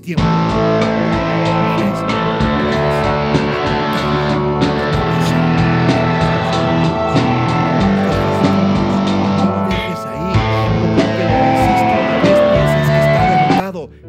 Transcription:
0.17 A1 A2 E3 A3 E4 C5, kick, closed hi-hat
0.49 A2 E3 A3, kick, closed hi-hat
0.80 A2 E3 A3, cross-stick, closed hi-hat
0.96 E3 A3
1.11 A2 E3 A3, kick, closed hi-hat
1.28 E3 A3
1.45 A1, closed hi-hat
1.60 E3 A3
1.78 muted distorted electric guitar stroke, closed hi-hat
2.08 A2 E3 A3, cross-stick, closed hi-hat
2.24 E3 A3
2.40 D2 D3 A3 D4 F#4 D5, kick, closed hi-hat
2.56 A3 D4
2.70 D3 A3 D4, closed hi-hat
3.03 D3 A3 D4, kick, closed hi-hat
3.33 D3 A3 D4, snare, closed hi-hat
3.49 A3 D4
3.65 D3 A3 D4, kick, closed hi-hat
3.80 A3 D4
3.97 D2, closed hi-hat
4.12 A3 D4
4.29 muted distorted electric guitar stroke, closed hi-hat
4.61 D3 A3 D4, snare, closed hi-hat
4.76 A3 D4
4.90 E2 B2 E3 B3 G4 E5, kick, closed hi-hat
5.07 B2 E3
5.22 E2 B2 E3, closed hi-hat
5.54 E2 B2 E3, kick, closed hi-hat
5.87 E2 B2 E3, snare, closed hi-hat
6.03 B2 E3
6.19 E2 B2 E3, kick, closed hi-hat
6.34 B2 E3
6.52 E2, closed hi-hat
6.66 B2 E3
6.83 muted distorted electric guitar stroke, closed hi-hat
7.14 E2 B2 E3, snare, closed hi-hat
7.29 B2 E3
7.45 E2 B2 E3, closed hi-hat
7.62 B2 E3
7.77 G2 D3 G3 B3 D5, kick, closed hi-hat
8.09 G2 D3 G3, kick, closed hi-hat
8.40 G2 D3 G3, snare, closed hi-hat
8.56 D3 G3
8.73 G2 D3 G3, kick, closed hi-hat
8.89 D3 G3
9.05 G2, closed hi-hat
9.22 D3 G3, snare
9.38 muted distorted electric guitar stroke, closed hi-hat
9.71 kick, crash
10.34 A2 A3 E4 C5, kick, crash
10.66 E2 A3, kick
10.97 E4 E5, snare, open hi-hat
11.28 C4 G5, kick
11.60 A3 F#5, kick, open hi-hat
11.91 A2 C4 E5
12.23 A2 E4 D5, snare, open hi-hat
12.55 D2 D3 F#3 D4 A4 E5, kick
12.87 D3 E5, open hi-hat
13.17 A1 A3 F#5, kick
13.49 F#4 G5, snare, open hi-hat

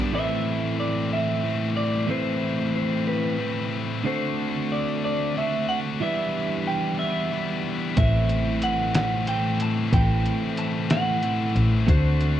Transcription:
Already playing: D3 G3 B3 D4 F#4
0.13 A2 E3 A3 C4 E4 B4 E5
0.80 D5
1.13 E5
1.43 A2 E3 A3 C4 E4
1.77 D5
2.08 A2 E3 A3 C4 E4 B4 C5
2.75 C5
3.07 B4
3.39 A2 E3 A3 C4 E4
4.05 D3 A3 C4 D4 F#4 A4 C5
4.72 D5
5.05 D5
5.36 D3 A3 D4 F#4 E5
5.69 F#5
6.01 E3 G3 B3 D4 E4 B4 E5
6.67 G5
6.99 E5
7.31 E3 G3 B3 E4
7.97 A1 A2 E3 A3 C4 E4 B4 E5, kick, closed hi-hat
8.29 closed hi-hat
8.62 F#5, closed hi-hat
8.94 F#5, snare, closed hi-hat
9.26 A2 E3 A3 C4 E4 G5, closed hi-hat
9.60 A5, closed hi-hat
9.92 A1 A2 E3 A3 C4 E4 B4 G5, kick, closed hi-hat
10.26 closed hi-hat
10.57 A5, closed hi-hat
10.90 F#5, snare, closed hi-hat
11.23 A2 E3 A3 C4 E4, closed hi-hat
11.56 A1, closed hi-hat
11.88 D2 D3 A3 C4 D4 F#4 A4 C5, kick, closed hi-hat
12.21 closed hi-hat

